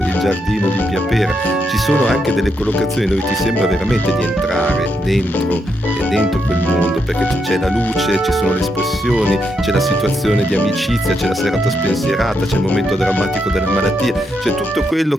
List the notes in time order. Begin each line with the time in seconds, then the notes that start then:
Already playing: F#5
0.00 E2
0.10 C#4 F5
0.14 E4 A4 F#5, high conga, short guiro
0.25 G#5
0.30 A5, short guiro
0.47 A2, long guiro
0.62 C#4 E4 B4
0.78 E2 C#4 E4 A4 F#5, high conga, short guiro
0.94 C#4 E4 A4 C#5, short guiro
1.07 F5
1.11 A2 F#5, long guiro
1.26 E2 C#5 A5
1.44 C#4 E4 F#4, high conga, short guiro
1.61 short guiro
1.76 A2, long guiro
1.92 C#4 E4 A4 A5
2.08 E2 C#4 E4 B4 E5, high conga, low conga, short guiro
2.25 C#4 E4 A4 C#5, short guiro
2.42 D2, long guiro
2.58 A1
2.73 D4 F#4 A4, high conga, short guiro
2.90 short guiro
3.07 D2, long guiro
3.19 D4 F#4 B4 G#5
3.24 A5
3.39 A1 D4 F#4 A4, high conga, short guiro
3.55 D4 F#4 A4 E5, short guiro
3.72 D2 A5, long guiro
3.88 A1 E5, low conga
4.04 D4 F#4 B4 D5, high conga, short guiro
4.21 C5, high conga, short guiro
4.37 D2 D5, long guiro
4.52 D4 F#4 A4 D5
4.69 A1 D4 F#4 B4, high conga, low conga, short guiro
4.85 D4 F#4 A4, short guiro
5.02 A1, long guiro
5.18 E2
5.34 C#4 E4 A4, high conga, short guiro
5.51 high conga, short guiro
5.67 A1, long guiro
5.83 C#4 E4 A4 B5
5.99 E2 C#4 E4 A4 F#5, high conga, short guiro
6.16 C#4 E4 A4 E5, short guiro
6.32 A1 C#5, long guiro
6.49 E2 E5
6.65 C#4 E4 F#4 C#5, high conga, short guiro
6.82 high conga, short guiro
6.97 A1, long guiro
7.14 C#4 E4 B4 F#5
7.30 E2 C#4 E4 F#4, high conga, low conga, short guiro
7.45 C#4 E4 F#4 A5, short guiro
7.62 D2 F#5, long guiro
7.79 A1
7.95 D4 F#4 A4 F#5, high conga, short guiro
8.12 short guiro
8.28 D2, long guiro
8.44 D4 F#4 A4
8.60 A1 D4 F#4 B4, high conga, short guiro
8.76 D4 F#4 A4 C#6, short guiro
8.93 D2, long guiro
9.09 A1 B5, low conga
9.25 D4 F#4 B4 A5, high conga, short guiro
9.41 F#5, short guiro
9.57 D2 E5, high conga, long guiro
9.74 D4 F#4 B4 D5, low conga
9.90 A1 D4 F#4 A4, short guiro
10.06 D4 F#4 A4, low conga, short guiro
10.23 A1 E5, long guiro
10.40 E2 E5
10.55 C#4 E4 A4 D5, high conga, short guiro
10.72 C#5, short guiro
10.88 A1 E5, long guiro
11.04 C#4 E4 A4 E5, high conga
11.20 E2 C#4 E4 A4 F#5, high conga, short guiro
11.37 C#4 E4 G#4 F#5, short guiro
11.54 A1 E5, long guiro
11.70 E2 E5
11.86 C#4 E4 G#4 B4, high conga, short guiro
12.03 C#5, low conga, short guiro
12.19 A1, long guiro
12.35 C#4 E4 A4, high conga
12.52 A1 C#4 E4 A4, high conga, low conga, short guiro
12.68 C#4 E4 F#4, short guiro
12.84 D2 D5, long guiro
13.01 A1 F#5
13.17 D4 F#4 A4, high conga, short guiro
13.33 E5, short guiro
13.50 D2, long guiro
13.66 D4 F#4 B4 D5, high conga
13.82 A1 D4 F#4 A4, high conga, short guiro
13.98 D4 F#4 B4 C#5, short guiro
14.15 D2 D5, long guiro
14.32 A1 B4
14.47 D4 F#4 G#4 C#5, high conga, short guiro
14.64 D5, short guiro
14.80 D2, long guiro